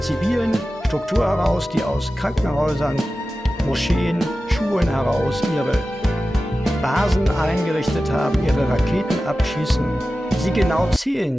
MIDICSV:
0, 0, Header, 1, 9, 480
1, 0, Start_track
1, 0, Key_signature, 0, "major"
1, 0, Tempo, 610376
1, 1869, Time_signature, 4, 2, 24, 8
1, 8619, End_track
2, 0, Start_track
2, 0, Title_t, "Flugelhorn"
2, 0, Program_c, 0, 56
2, 0, Note_on_c, 0, 72, 106
2, 453, Note_on_c, 0, 74, 87
2, 465, Note_off_c, 0, 72, 0
2, 634, Note_on_c, 0, 77, 70
2, 646, Note_off_c, 0, 74, 0
2, 692, Note_on_c, 0, 75, 101
2, 704, Note_off_c, 0, 77, 0
2, 1641, Note_off_c, 0, 75, 0
2, 3094, Note_on_c, 0, 69, 94
2, 3306, Note_off_c, 0, 69, 0
2, 3343, Note_on_c, 0, 70, 91
2, 3586, Note_on_c, 0, 74, 93
2, 3597, Note_off_c, 0, 70, 0
2, 3808, Note_off_c, 0, 74, 0
2, 3823, Note_on_c, 0, 71, 103
2, 5214, Note_off_c, 0, 71, 0
2, 5437, Note_on_c, 0, 68, 55
2, 5495, Note_on_c, 0, 69, 76
2, 5507, Note_off_c, 0, 68, 0
2, 5721, Note_off_c, 0, 69, 0
2, 5738, Note_on_c, 0, 69, 89
2, 6215, Note_on_c, 0, 67, 86
2, 6226, Note_off_c, 0, 69, 0
2, 6684, Note_on_c, 0, 71, 82
2, 6696, Note_off_c, 0, 67, 0
2, 7173, Note_on_c, 0, 72, 93
2, 7184, Note_off_c, 0, 71, 0
2, 7408, Note_on_c, 0, 71, 94
2, 7419, Note_off_c, 0, 72, 0
2, 8123, Note_on_c, 0, 72, 90
2, 8135, Note_off_c, 0, 71, 0
2, 8593, Note_off_c, 0, 72, 0
2, 8619, End_track
3, 0, Start_track
3, 0, Title_t, "String section"
3, 0, Program_c, 1, 48
3, 0, Note_on_c, 1, 69, 78
3, 0, Note_on_c, 1, 81, 81
3, 889, Note_off_c, 1, 69, 0
3, 891, Note_off_c, 1, 81, 0
3, 916, Note_on_c, 1, 71, 82
3, 919, Note_on_c, 1, 83, 94
3, 1854, Note_off_c, 1, 71, 0
3, 1855, Note_off_c, 1, 83, 0
3, 1870, Note_on_c, 1, 58, 83
3, 1872, Note_on_c, 1, 82, 94
3, 3281, Note_off_c, 1, 58, 0
3, 3282, Note_off_c, 1, 82, 0
3, 3314, Note_on_c, 1, 70, 79
3, 3315, Note_on_c, 1, 81, 86
3, 3782, Note_off_c, 1, 70, 0
3, 3783, Note_off_c, 1, 81, 0
3, 3790, Note_on_c, 1, 79, 100
3, 3795, Note_on_c, 1, 67, 78
3, 5200, Note_off_c, 1, 79, 0
3, 5203, Note_off_c, 1, 67, 0
3, 5230, Note_on_c, 1, 65, 76
3, 5232, Note_on_c, 1, 77, 84
3, 5699, Note_off_c, 1, 65, 0
3, 5700, Note_off_c, 1, 77, 0
3, 5710, Note_on_c, 1, 74, 90
3, 5711, Note_on_c, 1, 57, 84
3, 5711, Note_on_c, 1, 67, 82
3, 7595, Note_off_c, 1, 74, 0
3, 7596, Note_off_c, 1, 57, 0
3, 7596, Note_off_c, 1, 67, 0
3, 7629, Note_on_c, 1, 60, 86
3, 7629, Note_on_c, 1, 63, 85
3, 7632, Note_on_c, 1, 78, 88
3, 8619, Note_off_c, 1, 60, 0
3, 8619, Note_off_c, 1, 63, 0
3, 8619, Note_off_c, 1, 78, 0
3, 8619, End_track
4, 0, Start_track
4, 0, Title_t, "Grand piano"
4, 0, Program_c, 2, 0
4, 0, Note_on_c, 2, 55, 67
4, 0, Note_on_c, 2, 63, 61
4, 0, Note_on_c, 2, 65, 61
4, 0, Note_on_c, 2, 69, 71
4, 73, Control_c, 2, 64, 127
4, 693, Note_off_c, 2, 55, 0
4, 695, Note_off_c, 2, 63, 0
4, 698, Note_off_c, 2, 65, 0
4, 702, Note_off_c, 2, 69, 0
4, 890, Note_on_c, 2, 55, 69
4, 896, Note_on_c, 2, 63, 64
4, 905, Note_on_c, 2, 65, 61
4, 911, Note_on_c, 2, 69, 75
4, 1647, Note_off_c, 2, 55, 0
4, 1650, Note_off_c, 2, 63, 0
4, 1654, Note_off_c, 2, 65, 0
4, 1657, Note_off_c, 2, 69, 0
4, 1856, Note_on_c, 2, 57, 86
4, 1864, Note_on_c, 2, 62, 77
4, 1868, Note_on_c, 2, 64, 77
4, 1876, Note_on_c, 2, 72, 93
4, 1879, Control_c, 2, 64, 0
4, 2010, Control_c, 2, 64, 127
4, 2610, Note_off_c, 2, 57, 0
4, 2613, Note_off_c, 2, 62, 0
4, 2616, Note_off_c, 2, 64, 0
4, 2620, Note_off_c, 2, 72, 0
4, 2819, Note_on_c, 2, 58, 90
4, 2825, Note_on_c, 2, 62, 78
4, 2831, Note_on_c, 2, 64, 78
4, 2838, Note_on_c, 2, 72, 95
4, 3571, Note_off_c, 2, 58, 0
4, 3574, Note_off_c, 2, 62, 0
4, 3577, Note_off_c, 2, 64, 0
4, 3580, Note_off_c, 2, 72, 0
4, 3773, Note_on_c, 2, 57, 73
4, 3782, Note_on_c, 2, 65, 65
4, 3788, Note_on_c, 2, 67, 67
4, 3797, Note_on_c, 2, 71, 78
4, 3800, Control_c, 2, 64, 0
4, 3954, Control_c, 2, 64, 127
4, 4528, Note_off_c, 2, 57, 0
4, 4532, Note_off_c, 2, 65, 0
4, 4535, Note_off_c, 2, 67, 0
4, 4539, Note_off_c, 2, 71, 0
4, 4738, Note_on_c, 2, 57, 95
4, 4744, Note_on_c, 2, 65, 76
4, 4751, Note_on_c, 2, 67, 80
4, 4758, Note_on_c, 2, 71, 102
4, 5489, Note_off_c, 2, 57, 0
4, 5493, Note_off_c, 2, 65, 0
4, 5496, Note_off_c, 2, 67, 0
4, 5500, Note_off_c, 2, 71, 0
4, 5700, Note_on_c, 2, 57, 73
4, 5707, Note_on_c, 2, 62, 61
4, 5713, Note_on_c, 2, 64, 63
4, 5718, Control_c, 2, 64, 0
4, 5720, Note_on_c, 2, 72, 80
4, 5851, Control_c, 2, 64, 127
4, 6450, Note_off_c, 2, 57, 0
4, 6453, Note_off_c, 2, 62, 0
4, 6456, Note_off_c, 2, 64, 0
4, 6460, Note_off_c, 2, 72, 0
4, 6657, Note_on_c, 2, 57, 72
4, 6664, Note_on_c, 2, 62, 67
4, 6669, Note_on_c, 2, 64, 72
4, 6679, Note_on_c, 2, 60, 79
4, 7407, Note_off_c, 2, 57, 0
4, 7411, Note_off_c, 2, 62, 0
4, 7414, Note_off_c, 2, 64, 0
4, 7419, Note_off_c, 2, 60, 0
4, 7612, Note_on_c, 2, 57, 73
4, 7620, Note_on_c, 2, 60, 63
4, 7625, Note_on_c, 2, 63, 61
4, 7633, Note_on_c, 2, 59, 74
4, 7637, Control_c, 2, 64, 0
4, 7785, Control_c, 2, 64, 127
4, 8364, Note_off_c, 2, 57, 0
4, 8369, Note_off_c, 2, 60, 0
4, 8371, Note_off_c, 2, 63, 0
4, 8375, Note_off_c, 2, 59, 0
4, 8577, Note_on_c, 2, 57, 77
4, 8585, Note_on_c, 2, 60, 67
4, 8589, Note_on_c, 2, 63, 69
4, 8619, Note_off_c, 2, 57, 0
4, 8619, Note_off_c, 2, 60, 0
4, 8619, Note_off_c, 2, 63, 0
4, 8619, End_track
5, 0, Start_track
5, 0, Title_t, "Horn section"
5, 0, Program_c, 3, 61
5, 4747, Note_on_c, 3, 65, 81
5, 4748, Note_on_c, 3, 59, 73
5, 4750, Note_on_c, 3, 62, 68
5, 4858, Note_off_c, 3, 65, 0
5, 4859, Note_off_c, 3, 59, 0
5, 4859, Note_off_c, 3, 62, 0
5, 4985, Note_on_c, 3, 65, 76
5, 4988, Note_on_c, 3, 59, 74
5, 4989, Note_on_c, 3, 62, 69
5, 5097, Note_off_c, 3, 65, 0
5, 5098, Note_off_c, 3, 59, 0
5, 5099, Note_off_c, 3, 62, 0
5, 5227, Note_on_c, 3, 62, 65
5, 5227, Note_on_c, 3, 65, 75
5, 5228, Note_on_c, 3, 59, 63
5, 5338, Note_off_c, 3, 59, 0
5, 5338, Note_off_c, 3, 62, 0
5, 5338, Note_off_c, 3, 65, 0
5, 5464, Note_on_c, 3, 65, 97
5, 5465, Note_on_c, 3, 59, 85
5, 5468, Note_on_c, 3, 62, 88
5, 5618, Note_off_c, 3, 65, 0
5, 5619, Note_off_c, 3, 59, 0
5, 5621, Note_off_c, 3, 62, 0
5, 6908, Note_on_c, 3, 57, 72
5, 6909, Note_on_c, 3, 55, 68
5, 6911, Note_on_c, 3, 64, 82
5, 7018, Note_off_c, 3, 55, 0
5, 7018, Note_off_c, 3, 57, 0
5, 7019, Note_off_c, 3, 64, 0
5, 7139, Note_on_c, 3, 55, 72
5, 7141, Note_on_c, 3, 57, 76
5, 7141, Note_on_c, 3, 64, 84
5, 7224, Note_off_c, 3, 55, 0
5, 7225, Note_off_c, 3, 57, 0
5, 7225, Note_off_c, 3, 64, 0
5, 7382, Note_on_c, 3, 55, 84
5, 7382, Note_on_c, 3, 64, 91
5, 7383, Note_on_c, 3, 57, 81
5, 7536, Note_off_c, 3, 55, 0
5, 7536, Note_off_c, 3, 57, 0
5, 7536, Note_off_c, 3, 64, 0
5, 8619, End_track
6, 0, Start_track
6, 0, Title_t, "String machine"
6, 0, Program_c, 4, 50
6, 1869, Note_on_c, 4, 46, 69
6, 1871, Note_on_c, 4, 62, 94
6, 1873, Note_on_c, 4, 60, 83
6, 3770, Note_off_c, 4, 46, 0
6, 3772, Note_off_c, 4, 60, 0
6, 3793, Note_on_c, 4, 55, 87
6, 3793, Note_on_c, 4, 69, 72
6, 3794, Note_on_c, 4, 71, 87
6, 3795, Note_on_c, 4, 65, 68
6, 5678, Note_off_c, 4, 62, 0
6, 5691, Note_off_c, 4, 55, 0
6, 5691, Note_off_c, 4, 69, 0
6, 5691, Note_off_c, 4, 71, 0
6, 5692, Note_off_c, 4, 65, 0
6, 5708, Note_on_c, 4, 57, 81
6, 5712, Note_on_c, 4, 55, 74
6, 5712, Note_on_c, 4, 64, 92
6, 5715, Note_on_c, 4, 60, 82
6, 5718, Note_on_c, 4, 62, 81
6, 7608, Note_off_c, 4, 55, 0
6, 7608, Note_off_c, 4, 64, 0
6, 7610, Note_off_c, 4, 60, 0
6, 7611, Note_off_c, 4, 62, 0
6, 7621, Note_on_c, 4, 47, 71
6, 7624, Note_on_c, 4, 63, 84
6, 8619, Note_off_c, 4, 47, 0
6, 8619, Note_off_c, 4, 57, 0
6, 8619, Note_off_c, 4, 63, 0
6, 8619, End_track
7, 0, Start_track
7, 0, Title_t, "Fingered electric bass"
7, 0, Program_c, 5, 33
7, 0, Note_on_c, 5, 29, 86
7, 371, Note_off_c, 5, 29, 0
7, 913, Note_on_c, 5, 31, 96
7, 1123, Note_off_c, 5, 31, 0
7, 1148, Note_on_c, 5, 33, 79
7, 1263, Note_off_c, 5, 33, 0
7, 1518, Note_on_c, 5, 36, 89
7, 1629, Note_off_c, 5, 36, 0
7, 1629, Note_on_c, 5, 35, 82
7, 1841, Note_off_c, 5, 35, 0
7, 1869, Note_on_c, 5, 34, 84
7, 2293, Note_off_c, 5, 34, 0
7, 2830, Note_on_c, 5, 36, 88
7, 3041, Note_off_c, 5, 36, 0
7, 3068, Note_on_c, 5, 34, 81
7, 3183, Note_off_c, 5, 34, 0
7, 3788, Note_on_c, 5, 31, 99
7, 4212, Note_off_c, 5, 31, 0
7, 4758, Note_on_c, 5, 33, 92
7, 4965, Note_off_c, 5, 33, 0
7, 5127, Note_on_c, 5, 35, 88
7, 5221, Note_off_c, 5, 35, 0
7, 5235, Note_on_c, 5, 38, 91
7, 5347, Note_off_c, 5, 38, 0
7, 5477, Note_on_c, 5, 35, 85
7, 5588, Note_off_c, 5, 35, 0
7, 5603, Note_on_c, 5, 31, 77
7, 5698, Note_off_c, 5, 31, 0
7, 5713, Note_on_c, 5, 36, 88
7, 5922, Note_off_c, 5, 36, 0
7, 6193, Note_on_c, 5, 38, 86
7, 6402, Note_off_c, 5, 38, 0
7, 6562, Note_on_c, 5, 36, 93
7, 6657, Note_off_c, 5, 36, 0
7, 6676, Note_on_c, 5, 35, 94
7, 6883, Note_off_c, 5, 35, 0
7, 6913, Note_on_c, 5, 33, 81
7, 7024, Note_off_c, 5, 33, 0
7, 7631, Note_on_c, 5, 35, 96
7, 7840, Note_off_c, 5, 35, 0
7, 8107, Note_on_c, 5, 35, 91
7, 8317, Note_off_c, 5, 35, 0
7, 8480, Note_on_c, 5, 33, 85
7, 8575, Note_off_c, 5, 33, 0
7, 8619, End_track
8, 0, Start_track
8, 0, Title_t, "Muted fingered electric bass strokes"
8, 4995, Note_on_c, 9, 29, 46
8, 5074, Note_off_c, 9, 29, 0
8, 8619, End_track
9, 0, Start_track
9, 0, Title_t, "Drums"
9, 81, Note_on_c, 9, 38, 35
9, 159, Note_off_c, 9, 38, 0
9, 180, Note_on_c, 9, 42, 80
9, 259, Note_off_c, 9, 42, 0
9, 416, Note_on_c, 9, 42, 91
9, 425, Note_on_c, 9, 38, 121
9, 494, Note_off_c, 9, 42, 0
9, 503, Note_off_c, 9, 38, 0
9, 665, Note_on_c, 9, 42, 69
9, 668, Note_on_c, 9, 36, 88
9, 744, Note_off_c, 9, 42, 0
9, 746, Note_off_c, 9, 36, 0
9, 903, Note_on_c, 9, 42, 75
9, 911, Note_on_c, 9, 36, 91
9, 982, Note_off_c, 9, 42, 0
9, 989, Note_off_c, 9, 36, 0
9, 1149, Note_on_c, 9, 36, 81
9, 1150, Note_on_c, 9, 42, 65
9, 1227, Note_off_c, 9, 36, 0
9, 1228, Note_off_c, 9, 42, 0
9, 1394, Note_on_c, 9, 38, 105
9, 1395, Note_on_c, 9, 42, 94
9, 1472, Note_off_c, 9, 38, 0
9, 1474, Note_off_c, 9, 42, 0
9, 1621, Note_on_c, 9, 46, 51
9, 1700, Note_off_c, 9, 46, 0
9, 1868, Note_on_c, 9, 36, 112
9, 1871, Note_on_c, 9, 42, 74
9, 1947, Note_off_c, 9, 36, 0
9, 1950, Note_off_c, 9, 42, 0
9, 2108, Note_on_c, 9, 42, 83
9, 2187, Note_off_c, 9, 42, 0
9, 2342, Note_on_c, 9, 42, 94
9, 2350, Note_on_c, 9, 38, 118
9, 2420, Note_off_c, 9, 42, 0
9, 2429, Note_off_c, 9, 38, 0
9, 2588, Note_on_c, 9, 42, 67
9, 2667, Note_off_c, 9, 42, 0
9, 2717, Note_on_c, 9, 36, 94
9, 2795, Note_off_c, 9, 36, 0
9, 2825, Note_on_c, 9, 42, 71
9, 2830, Note_on_c, 9, 36, 95
9, 2904, Note_off_c, 9, 42, 0
9, 2909, Note_off_c, 9, 36, 0
9, 3067, Note_on_c, 9, 42, 66
9, 3068, Note_on_c, 9, 36, 83
9, 3145, Note_off_c, 9, 42, 0
9, 3146, Note_off_c, 9, 36, 0
9, 3310, Note_on_c, 9, 38, 108
9, 3312, Note_on_c, 9, 42, 88
9, 3389, Note_off_c, 9, 38, 0
9, 3390, Note_off_c, 9, 42, 0
9, 3543, Note_on_c, 9, 46, 50
9, 3549, Note_on_c, 9, 36, 94
9, 3622, Note_off_c, 9, 46, 0
9, 3627, Note_off_c, 9, 36, 0
9, 3790, Note_on_c, 9, 36, 102
9, 3792, Note_on_c, 9, 42, 83
9, 3869, Note_off_c, 9, 36, 0
9, 3871, Note_off_c, 9, 42, 0
9, 4030, Note_on_c, 9, 42, 77
9, 4108, Note_off_c, 9, 42, 0
9, 4264, Note_on_c, 9, 42, 93
9, 4273, Note_on_c, 9, 38, 115
9, 4343, Note_off_c, 9, 42, 0
9, 4351, Note_off_c, 9, 38, 0
9, 4507, Note_on_c, 9, 42, 66
9, 4512, Note_on_c, 9, 36, 89
9, 4586, Note_off_c, 9, 42, 0
9, 4590, Note_off_c, 9, 36, 0
9, 4749, Note_on_c, 9, 42, 78
9, 4753, Note_on_c, 9, 36, 95
9, 4827, Note_off_c, 9, 42, 0
9, 4832, Note_off_c, 9, 36, 0
9, 4991, Note_on_c, 9, 36, 82
9, 4994, Note_on_c, 9, 42, 66
9, 5069, Note_off_c, 9, 36, 0
9, 5072, Note_off_c, 9, 42, 0
9, 5239, Note_on_c, 9, 38, 114
9, 5241, Note_on_c, 9, 42, 93
9, 5318, Note_off_c, 9, 38, 0
9, 5319, Note_off_c, 9, 42, 0
9, 5471, Note_on_c, 9, 42, 72
9, 5549, Note_off_c, 9, 42, 0
9, 5601, Note_on_c, 9, 36, 90
9, 5679, Note_off_c, 9, 36, 0
9, 5712, Note_on_c, 9, 36, 109
9, 5714, Note_on_c, 9, 49, 92
9, 5790, Note_off_c, 9, 36, 0
9, 5793, Note_off_c, 9, 49, 0
9, 5954, Note_on_c, 9, 42, 89
9, 6033, Note_off_c, 9, 42, 0
9, 6186, Note_on_c, 9, 42, 97
9, 6195, Note_on_c, 9, 38, 119
9, 6265, Note_off_c, 9, 42, 0
9, 6274, Note_off_c, 9, 38, 0
9, 6433, Note_on_c, 9, 46, 49
9, 6512, Note_off_c, 9, 46, 0
9, 6561, Note_on_c, 9, 36, 93
9, 6639, Note_off_c, 9, 36, 0
9, 6673, Note_on_c, 9, 42, 73
9, 6675, Note_on_c, 9, 36, 90
9, 6752, Note_off_c, 9, 42, 0
9, 6753, Note_off_c, 9, 36, 0
9, 6911, Note_on_c, 9, 36, 86
9, 6915, Note_on_c, 9, 42, 67
9, 6990, Note_off_c, 9, 36, 0
9, 6994, Note_off_c, 9, 42, 0
9, 7159, Note_on_c, 9, 38, 113
9, 7160, Note_on_c, 9, 42, 96
9, 7237, Note_off_c, 9, 38, 0
9, 7239, Note_off_c, 9, 42, 0
9, 7390, Note_on_c, 9, 36, 102
9, 7391, Note_on_c, 9, 46, 53
9, 7469, Note_off_c, 9, 36, 0
9, 7469, Note_off_c, 9, 46, 0
9, 7629, Note_on_c, 9, 36, 116
9, 7632, Note_on_c, 9, 42, 85
9, 7708, Note_off_c, 9, 36, 0
9, 7710, Note_off_c, 9, 42, 0
9, 7867, Note_on_c, 9, 42, 80
9, 7946, Note_off_c, 9, 42, 0
9, 8107, Note_on_c, 9, 42, 96
9, 8116, Note_on_c, 9, 38, 119
9, 8186, Note_off_c, 9, 42, 0
9, 8195, Note_off_c, 9, 38, 0
9, 8351, Note_on_c, 9, 36, 98
9, 8352, Note_on_c, 9, 46, 51
9, 8430, Note_off_c, 9, 36, 0
9, 8430, Note_off_c, 9, 46, 0
9, 8590, Note_on_c, 9, 42, 74
9, 8594, Note_on_c, 9, 36, 98
9, 8619, Note_off_c, 9, 36, 0
9, 8619, Note_off_c, 9, 42, 0
9, 8619, End_track
0, 0, End_of_file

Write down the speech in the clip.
zivilen Struktur heraus, die aus Krankenhäusern, Moscheen, Schulen heraus ihre Basen eingerichtet haben, ihre Raketen abschießen. Sie genau zielen